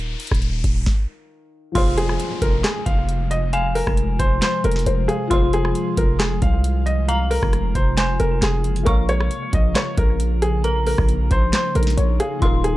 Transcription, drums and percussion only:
0.20 closed hi-hat, open hi-hat
0.27 closed hi-hat
0.31 kick, cross-stick, closed hi-hat
0.42 closed hi-hat
0.64 kick, closed hi-hat
0.86 kick, snare
1.75 kick, closed hi-hat, crash
1.98 closed hi-hat
2.09 cross-stick
2.20 closed hi-hat
2.42 kick, closed hi-hat
2.64 snare, clap, closed hi-hat
2.86 kick, closed hi-hat
3.09 closed hi-hat
3.31 closed hi-hat
3.53 closed hi-hat
3.75 open hi-hat
3.87 kick, cross-stick
3.97 closed hi-hat
4.20 kick, closed hi-hat
4.42 snare, clap, closed hi-hat
4.64 closed hi-hat
4.72 closed hi-hat
4.76 snare, closed hi-hat
4.86 closed hi-hat
5.09 closed hi-hat
5.31 kick, closed hi-hat
5.53 closed hi-hat
5.65 cross-stick
5.75 closed hi-hat
5.97 kick, closed hi-hat
6.20 snare, clap, closed hi-hat
6.42 kick, closed hi-hat
6.64 closed hi-hat
6.87 closed hi-hat
7.09 closed hi-hat
7.31 open hi-hat
7.43 kick, cross-stick
7.53 cross-stick, closed hi-hat
7.75 kick, closed hi-hat
7.97 snare, clap, closed hi-hat
8.20 closed hi-hat
8.42 snare, clap, closed hi-hat
8.64 closed hi-hat
8.76 closed hi-hat
8.86 kick, closed hi-hat
9.09 closed hi-hat
9.20 cross-stick
9.31 closed hi-hat
9.53 kick, closed hi-hat
9.75 snare, clap, closed hi-hat
9.97 kick, closed hi-hat
10.20 closed hi-hat
10.42 closed hi-hat
10.64 closed hi-hat
10.87 open hi-hat
10.98 kick, cross-stick
11.09 closed hi-hat
11.31 kick, closed hi-hat
11.53 snare, clap, closed hi-hat
11.75 closed hi-hat
11.83 closed hi-hat
11.87 snare, closed hi-hat
11.98 closed hi-hat
12.20 closed hi-hat
12.42 kick, closed hi-hat
12.64 closed hi-hat

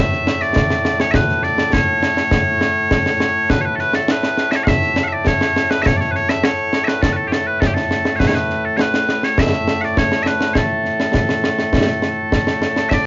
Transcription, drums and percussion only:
0.12 snare
0.27 snare
0.42 snare
0.56 concert bass drum, snare
0.70 snare
0.85 snare
1.00 snare
1.14 concert bass drum, snare
1.29 snare
1.43 snare
1.58 snare
1.73 concert bass drum, snare
2.03 snare
2.17 snare
2.31 concert bass drum, snare
2.61 snare
2.91 concert bass drum, snare
3.06 snare
3.20 snare
3.50 concert bass drum, snare
3.79 snare
3.94 snare
4.08 snare
4.23 snare
4.38 snare
4.52 snare
4.67 concert bass drum, snare
4.82 snare
4.96 snare
5.27 concert bass drum, snare
5.41 snare
5.56 snare
5.71 snare
5.86 concert bass drum, snare
6.01 snare
6.15 snare
6.29 snare
6.43 snare
6.73 snare
6.88 snare
7.03 concert bass drum, snare
7.32 snare
7.62 concert bass drum, snare
7.76 snare
7.91 snare
8.05 snare
8.20 concert bass drum, snare
8.50 snare
8.79 snare
8.94 snare
9.09 snare
9.23 snare
9.38 concert bass drum, snare
9.53 snare
9.68 snare
9.83 snare
9.97 concert bass drum, snare
10.12 snare
10.26 snare
10.41 snare
10.55 concert bass drum, snare
10.85 snare
11.00 snare
11.14 concert bass drum, snare
11.29 snare
11.44 snare
11.59 snare
11.73 concert bass drum, snare
12.02 snare
12.32 concert bass drum, snare
12.47 snare
12.62 snare
12.76 snare
12.91 concert bass drum, snare

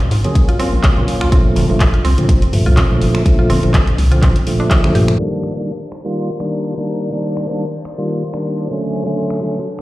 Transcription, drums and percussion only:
0.00 closed hi-hat, low conga
0.11 open hi-hat
0.24 closed hi-hat, high conga
0.35 kick, closed hi-hat
0.49 closed hi-hat
0.60 open hi-hat
0.84 kick, clap, closed hi-hat
0.97 high conga, low conga
1.08 open hi-hat
1.21 finger snap
1.32 kick, closed hi-hat
1.56 open hi-hat, high conga
1.69 low conga
1.80 kick, clap, closed hi-hat
1.94 closed hi-hat
2.05 open hi-hat
2.18 closed hi-hat, high conga
2.29 kick, closed hi-hat
2.42 closed hi-hat
2.53 open hi-hat
2.77 kick, clap, closed hi-hat
2.90 high conga, low conga
3.01 open hi-hat
3.15 finger snap
3.26 kick, closed hi-hat
3.50 open hi-hat, high conga
3.63 closed hi-hat, low conga
3.74 kick, clap, closed hi-hat
3.87 closed hi-hat, low conga
3.98 open hi-hat
4.11 closed hi-hat, high conga
4.22 kick, clap, closed hi-hat
4.36 closed hi-hat
4.47 open hi-hat
4.71 kick, clap, closed hi-hat
4.84 finger snap, closed hi-hat, high conga, low conga
4.95 open hi-hat
5.08 finger snap, closed hi-hat
5.19 closed hi-hat, crash
5.33 closed hi-hat
5.43 finger snap, shaker
5.57 closed hi-hat
5.68 closed hi-hat, shaker
5.81 shaker
5.92 finger snap, shaker
6.05 closed hi-hat
6.16 closed hi-hat, shaker
6.40 finger snap, closed hi-hat, shaker
6.53 closed hi-hat, shaker
6.64 closed hi-hat, shaker
6.89 shaker
7.02 closed hi-hat, shaker
7.13 closed hi-hat, shaker
7.26 closed hi-hat, shaker
7.37 finger snap, closed hi-hat, shaker
7.50 closed hi-hat, shaker
7.61 closed hi-hat, shaker
7.74 shaker
7.85 finger snap, shaker
7.99 closed hi-hat, shaker
8.10 closed hi-hat, shaker
8.34 finger snap, closed hi-hat, shaker
8.47 closed hi-hat, shaker
8.58 closed hi-hat, shaker
8.82 shaker
8.95 closed hi-hat, shaker
9.06 closed hi-hat, shaker
9.19 closed hi-hat, shaker
9.30 finger snap, closed hi-hat, shaker
9.44 closed hi-hat, shaker
9.55 closed hi-hat, shaker
9.68 shaker

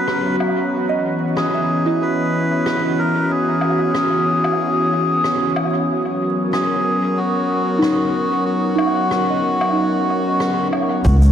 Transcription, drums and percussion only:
0.08 cross-stick
0.40 low woodblock
1.37 cross-stick
2.66 cross-stick
3.61 low woodblock
3.95 cross-stick
4.44 low woodblock
5.24 cross-stick
5.56 low woodblock
6.53 cross-stick
7.82 cross-stick
8.78 low woodblock
9.11 cross-stick
9.61 low woodblock
10.40 cross-stick
10.73 low woodblock
11.05 kick, shaker
11.22 shaker

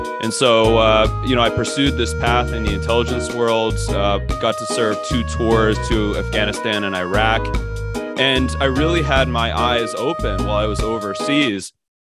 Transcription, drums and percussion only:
0.05 closed hi-hat
0.23 closed hi-hat
0.46 closed hi-hat
0.64 closed hi-hat
1.05 kick, cross-stick, closed hi-hat
1.27 closed hi-hat
1.45 closed hi-hat
1.67 cross-stick
1.86 closed hi-hat
2.27 closed hi-hat
2.48 closed hi-hat
2.67 kick, cross-stick, closed hi-hat
2.89 closed hi-hat
3.08 closed hi-hat
3.29 cross-stick, closed hi-hat
3.48 closed hi-hat
3.70 closed hi-hat
3.89 closed hi-hat
4.29 kick, cross-stick, closed hi-hat
4.52 closed hi-hat
4.70 open hi-hat
4.91 cross-stick
5.11 closed hi-hat
5.51 closed hi-hat
5.72 closed hi-hat
5.91 kick, cross-stick, closed hi-hat
6.13 closed hi-hat
6.33 closed hi-hat
6.53 cross-stick, closed hi-hat
6.73 closed hi-hat
6.95 closed hi-hat
7.14 closed hi-hat
7.54 kick, cross-stick, closed hi-hat
7.76 closed hi-hat
7.95 closed hi-hat
8.17 cross-stick
8.35 closed hi-hat
8.76 closed hi-hat
8.97 closed hi-hat
9.16 kick, cross-stick, closed hi-hat
9.38 closed hi-hat
9.57 closed hi-hat
9.78 closed hi-hat
9.97 closed hi-hat
10.19 closed hi-hat
10.39 closed hi-hat
10.79 kick, cross-stick, closed hi-hat
11.01 closed hi-hat
11.19 closed hi-hat
11.41 cross-stick

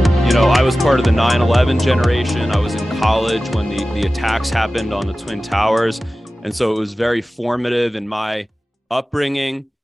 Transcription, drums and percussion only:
0.05 kick
0.31 closed hi-hat
0.55 finger snap, kick
0.80 closed hi-hat
1.05 kick
1.30 closed hi-hat
1.54 kick
1.80 closed hi-hat
2.04 kick
2.29 closed hi-hat
2.53 kick
2.78 closed hi-hat
3.03 kick
3.28 closed hi-hat
3.53 kick
3.78 closed hi-hat
4.03 kick
4.28 closed hi-hat
4.52 kick
4.78 closed hi-hat
5.02 kick
5.28 closed hi-hat
5.52 kick
5.77 closed hi-hat
6.01 kick
6.27 closed hi-hat
6.51 kick
6.76 closed hi-hat
7.00 kick
7.25 closed hi-hat
7.50 kick
7.75 closed hi-hat
8.00 kick
8.25 closed hi-hat
8.49 kick
8.74 closed hi-hat

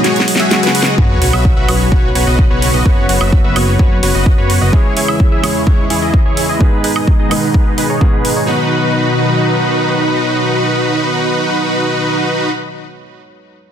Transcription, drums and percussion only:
0.04 snare, closed hi-hat
0.16 snare, closed hi-hat
0.28 open hi-hat
0.36 snare, closed hi-hat
0.51 snare, closed hi-hat
0.63 snare, closed hi-hat
0.75 open hi-hat
0.83 snare, closed hi-hat
0.98 kick
1.22 open hi-hat
1.33 high woodblock
1.45 kick
1.69 open hi-hat, high woodblock
1.92 kick
2.15 open hi-hat
2.39 kick
2.62 open hi-hat
2.86 kick
3.09 open hi-hat
3.21 high woodblock
3.33 kick
3.56 open hi-hat, high woodblock
3.79 kick
4.03 open hi-hat
4.26 kick
4.50 open hi-hat
4.73 kick
4.97 open hi-hat
5.08 high woodblock
5.20 kick
5.44 open hi-hat, high woodblock
5.67 kick
5.90 open hi-hat
6.14 kick
6.37 open hi-hat
6.61 kick
6.84 open hi-hat
6.96 high woodblock
7.08 kick
7.31 open hi-hat, high woodblock
7.54 kick
7.78 open hi-hat
8.01 kick
8.25 open hi-hat

